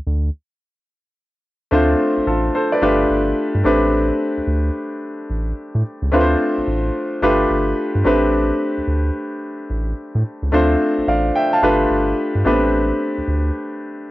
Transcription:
0.07 0.30 D2 medium
1.71 1.95 D2 loud
1.71 2.79 A3 medium
1.71 2.79 C4 medium
1.71 2.80 D4 medium
1.71 2.26 F4 medium
1.71 2.26 C5 medium
2.17 2.21 A1 medium
2.27 2.50 A1 loud
2.27 2.53 F4 medium
2.27 2.53 A4 medium
2.55 2.71 A4 medium
2.55 2.71 C5 medium
2.72 2.82 B4 medium
2.72 2.98 D5 medium
2.82 3.05 G1 loud
2.82 3.62 A3 medium
2.82 3.64 D4 medium
2.82 3.65 F4 medium
2.82 3.64 G4 medium
2.82 3.65 B4 medium
3.10 3.33 G1 medium
3.55 3.63 G2 loud
3.64 4.11 A1 loud
3.64 5.80 A3 medium
3.64 5.80 C4 medium
3.64 5.81 D4 medium
3.64 5.81 G4 medium
3.64 5.81 B4 medium
4.37 4.41 D2 soft
4.47 4.70 D2 loud
5.30 5.53 A1 medium
5.75 5.83 A2 loud
6.02 6.11 C#2 loud
6.12 6.35 D2 loud
6.12 7.20 A3 medium
6.12 7.20 C4 medium
6.12 7.20 D4 medium
6.12 7.21 F4 medium
6.12 6.21 B4 medium
6.21 7.24 C5 medium
6.57 6.61 A1 soft
6.67 6.91 A1 loud
7.22 7.45 G1 loud
7.22 8.03 A3 medium
7.22 8.04 D4 medium
7.22 8.05 F4 medium
7.22 8.05 G4 medium
7.22 8.05 B4 medium
7.50 7.73 G1 medium
7.95 8.03 G2 loud
8.04 8.51 A1 loud
8.04 10.21 A3 medium
8.04 10.21 C4 medium
8.04 10.21 D4 medium
8.04 10.22 G4 medium
8.04 10.22 B4 medium
8.77 8.81 D2 soft
8.87 9.11 D2 loud
9.70 9.93 A1 medium
10.15 10.23 A2 loud
10.43 10.51 C#2 medium
10.52 10.76 D2 loud
10.52 11.60 A3 medium
10.52 11.60 C4 medium
10.52 11.61 D4 medium
10.52 11.61 F4 medium
10.52 11.61 C5 medium
10.98 11.02 A1 medium
11.08 11.31 A1 loud
11.08 11.34 D5 medium
11.08 11.34 F5 medium
11.36 11.52 E5 medium
11.36 11.52 G5 medium
11.53 11.79 F5 medium
11.53 11.79 A5 medium
11.62 11.86 G1 loud
11.62 12.43 A3 medium
11.62 12.44 D4 medium
11.62 12.45 F4 medium
11.62 12.45 G4 medium
11.62 12.45 B4 medium
11.90 12.13 G1 medium
12.35 12.44 G2 medium
12.44 12.92 A1 loud
12.44 14.10 A3 medium
12.44 12.53 B3 medium
12.44 14.10 D4 medium
12.44 14.10 G4 medium
12.44 14.08 B4 medium
12.52 14.10 C4 medium
13.18 13.22 D2 medium
13.28 13.51 D2 loud

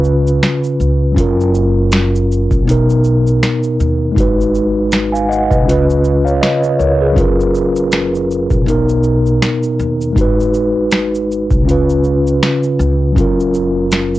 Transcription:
0.00 0.38 C#2 loud
0.00 1.11 C#3 medium
0.00 1.12 C#4 medium
0.00 1.14 F4 medium
0.00 1.15 B4 medium
0.04 shaker soft
0.27 shaker soft
0.43 finger snap medium
0.43 snare loud
0.43 closed hi-hat medium
0.43 shaker medium
0.64 shaker soft
0.80 1.18 C#2 medium
0.80 shaker soft
1.12 2.61 F#3 medium
1.12 2.62 C#4 medium
1.16 2.46 F#1 loud
1.16 2.64 F4 medium
1.16 kick loud
1.16 closed hi-hat medium
1.16 shaker medium
1.20 2.65 A#4 medium
1.41 shaker soft
1.55 shaker medium
1.92 finger snap loud
1.92 snare loud
1.92 closed hi-hat medium
1.92 shaker medium
2.15 shaker soft
2.32 shaker soft
2.51 2.65 A#1 medium
2.51 kick medium
2.51 shaker soft
2.63 4.11 B2 medium
2.63 4.13 B3 medium
2.67 3.38 B1 loud
2.67 4.14 D#4 medium
2.67 4.16 A#4 medium
2.67 closed hi-hat medium
2.67 shaker medium
2.90 shaker soft
3.04 shaker soft
3.27 shaker soft
3.43 finger snap medium
3.43 snare loud
3.43 closed hi-hat medium
3.43 shaker medium
3.63 shaker soft
3.80 4.13 D#2 loud
3.80 shaker soft
4.12 5.61 G#3 medium
4.12 5.63 D#4 medium
4.16 5.46 G#1 medium
4.16 5.64 F#4 medium
4.16 kick loud
4.16 closed hi-hat medium
4.16 shaker medium
4.20 4.92 B4 medium
4.41 shaker soft
4.55 shaker soft
4.92 finger snap loud
4.92 snare loud
4.92 closed hi-hat medium
4.92 shaker medium
5.12 5.28 F5 medium
5.12 5.28 G#5 medium
5.12 shaker soft
5.29 5.49 D#5 medium
5.29 5.49 F#5 medium
5.29 shaker soft
5.50 5.67 B1 medium
5.50 5.70 B4 medium
5.50 5.86 D#5 medium
5.50 kick loud
5.50 shaker soft
5.62 7.11 C#3 medium
5.62 7.13 C#4 medium
5.67 6.38 C#2 loud
5.67 7.14 F4 medium
5.67 6.05 B4 medium
5.67 closed hi-hat medium
5.67 shaker medium
5.90 shaker medium
6.04 shaker soft
6.25 6.41 C#5 medium
6.25 6.40 F5 medium
6.25 shaker soft
6.41 6.77 B4 medium
6.41 6.77 D#5 medium
6.41 finger snap medium
6.41 snare loud
6.41 closed hi-hat medium
6.41 shaker medium
6.64 shaker soft
6.79 7.18 C#2 medium
6.79 7.00 A#4 medium
6.79 6.99 C#5 medium
6.79 shaker soft
7.01 7.36 G#4 medium
7.01 7.36 B4 medium
7.12 8.61 F#3 medium
7.12 8.63 C#4 medium
7.16 8.46 F#1 loud
7.16 8.64 F4 medium
7.16 kick loud
7.16 closed hi-hat medium
7.16 shaker medium
7.20 8.65 A#4 medium
7.41 shaker medium
7.55 shaker medium
7.76 shaker medium
7.92 finger snap loud
7.92 snare loud
7.92 closed hi-hat medium
7.92 shaker medium
8.15 shaker soft
8.31 shaker soft
8.50 8.65 A#1 medium
8.50 kick loud
8.50 shaker medium
8.62 10.11 B2 medium
8.62 10.12 B3 medium
8.66 9.37 B1 medium
8.66 10.14 D#4 medium
8.66 10.15 A#4 medium
8.66 closed hi-hat medium
8.66 shaker medium
8.89 shaker medium
9.03 shaker soft
9.26 shaker soft
9.42 finger snap medium
9.42 snare loud
9.42 closed hi-hat medium
9.42 shaker medium
9.63 shaker soft
9.79 10.13 D#2 loud
9.79 shaker soft
10.01 shaker soft
10.12 11.46 G#1 medium
10.12 11.61 G#3 medium
10.12 11.63 D#4 medium
10.12 kick loud
10.18 11.64 F#4 medium
10.18 11.66 B4 medium
10.18 closed hi-hat medium
10.18 shaker medium
10.40 shaker soft
10.54 shaker medium
10.92 finger snap loud
10.92 snare loud
10.92 closed hi-hat medium
10.92 shaker medium
11.15 shaker soft
11.32 shaker soft
11.51 11.66 B1 medium
11.51 kick loud
11.51 shaker medium
11.62 13.11 C#3 medium
11.62 13.13 C#4 medium
11.66 12.37 C#2 loud
11.66 13.14 F4 medium
11.66 closed hi-hat medium
11.66 shaker medium
11.71 13.16 B4 medium
11.90 shaker medium
12.04 shaker soft
12.27 shaker soft
12.43 finger snap medium
12.43 snare loud
12.43 closed hi-hat medium
12.43 shaker medium
12.63 shaker soft
12.79 13.18 C#2 loud
12.79 shaker soft
13.12 14.19 F#3 medium
13.12 14.19 C#4 medium
13.12 kick loud
13.16 14.19 F#1 medium
13.16 14.19 F4 medium
13.16 closed hi-hat medium
13.16 shaker medium
13.21 14.19 A#4 medium
13.40 shaker medium
13.54 shaker medium
13.92 finger snap loud
13.92 snare loud
13.92 closed hi-hat medium
13.92 shaker medium
14.15 shaker soft

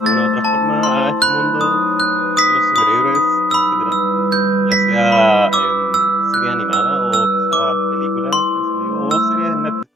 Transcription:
0.00 1.20 A3 medium
0.00 1.18 E4 medium
0.00 1.20 C5 medium
0.00 0.43 A5 medium
0.00 0.82 C6 medium
0.00 1.23 E6 medium
0.06 1.23 A6 medium
0.44 1.22 A5 medium
0.83 1.22 C6 medium
1.22 3.51 F#3 medium
1.22 3.51 D#4 medium
1.22 3.51 B4 loud
1.22 2.77 B5 medium
1.22 1.98 F#6 loud
1.61 2.36 D#6 medium
2.00 3.54 F#6 medium
2.37 2.74 D#6 medium
2.37 3.54 B6 medium
2.76 3.53 B5 medium
2.76 3.14 D#6 medium
3.15 3.54 D#6 medium
3.51 5.91 G3 medium
3.51 5.92 E4 medium
3.51 5.92 B4 medium
3.51 5.11 B5 medium
3.51 3.91 E6 medium
3.92 5.52 E6 medium
4.32 5.94 G6 medium
4.72 5.94 B6 medium
5.12 5.94 B5 medium
5.53 5.95 D6 medium
5.53 5.93 E6 medium
5.94 8.31 G3 medium
5.94 9.83 E4 medium
5.94 8.31 B4 medium
5.94 6.36 E6 medium
6.34 6.75 F#6 medium
6.73 6.91 E6 medium
7.13 7.55 E6 medium
7.53 8.35 D6 medium
8.33 9.83 A3 medium
8.33 9.83 C5 medium
8.33 9.13 C6 medium
9.11 9.83 E6 medium

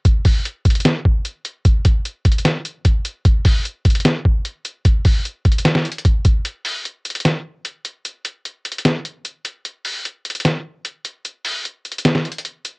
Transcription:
0.05 kick loud
0.05 closed hi-hat medium
0.25 kick loud
0.25 open hi-hat medium
0.45 closed hi-hat medium
0.65 kick medium
0.65 closed hi-hat medium
0.70 closed hi-hat medium
0.75 closed hi-hat medium
0.80 closed hi-hat medium
0.85 snare loud
0.85 closed hi-hat medium
1.05 kick loud
1.25 closed hi-hat medium
1.45 closed hi-hat medium
1.65 kick loud
1.65 closed hi-hat medium
1.85 kick loud
1.85 closed hi-hat medium
2.05 closed hi-hat medium
2.25 kick medium
2.25 closed hi-hat medium
2.32 closed hi-hat medium
2.38 closed hi-hat medium
2.45 snare loud
2.45 closed hi-hat medium
2.65 closed hi-hat medium
2.85 kick medium
2.85 closed hi-hat medium
3.05 closed hi-hat medium
3.25 kick loud
3.25 closed hi-hat medium
3.45 kick loud
3.45 open hi-hat medium
3.65 closed hi-hat medium
3.85 kick medium
3.85 closed hi-hat medium
3.90 closed hi-hat medium
3.95 closed hi-hat medium
4.00 closed hi-hat medium
4.05 snare loud
4.05 closed hi-hat medium
4.25 kick loud
4.45 closed hi-hat medium
4.65 closed hi-hat medium
4.85 kick loud
4.85 closed hi-hat medium
5.05 kick loud
5.05 open hi-hat medium
5.25 closed hi-hat medium
5.45 kick medium
5.45 closed hi-hat soft
5.52 closed hi-hat medium
5.58 closed hi-hat medium
5.65 snare loud
5.65 closed hi-hat medium
5.75 snare medium
5.85 closed hi-hat soft
5.92 closed hi-hat medium
5.98 closed hi-hat medium
6.05 kick medium
6.05 closed hi-hat medium
6.25 kick loud
6.25 closed hi-hat medium
6.45 closed hi-hat medium
6.65 open hi-hat medium
6.85 closed hi-hat medium
7.05 closed hi-hat medium
7.10 closed hi-hat medium
7.15 closed hi-hat medium
7.20 closed hi-hat medium
7.25 snare loud
7.25 closed hi-hat medium
7.65 closed hi-hat medium
7.85 closed hi-hat medium
8.05 closed hi-hat medium
8.25 closed hi-hat medium
8.45 closed hi-hat medium
8.65 closed hi-hat medium
8.72 closed hi-hat medium
8.78 closed hi-hat medium
8.85 snare loud
8.85 closed hi-hat medium
9.05 closed hi-hat medium
9.25 closed hi-hat medium
9.45 closed hi-hat medium
9.65 closed hi-hat medium
9.85 open hi-hat medium
10.05 closed hi-hat medium
10.25 closed hi-hat medium
10.30 closed hi-hat medium
10.35 closed hi-hat medium
10.40 closed hi-hat medium
10.45 snare loud
10.45 closed hi-hat medium
10.85 closed hi-hat medium
11.05 closed hi-hat medium
11.25 closed hi-hat medium
11.45 open hi-hat medium
11.65 closed hi-hat medium
11.85 closed hi-hat soft
11.92 closed hi-hat medium
11.98 closed hi-hat medium
12.05 snare loud
12.05 closed hi-hat medium
12.15 snare medium
12.25 closed hi-hat soft
12.32 closed hi-hat medium
12.38 closed hi-hat medium
12.45 closed hi-hat medium
12.65 closed hi-hat medium

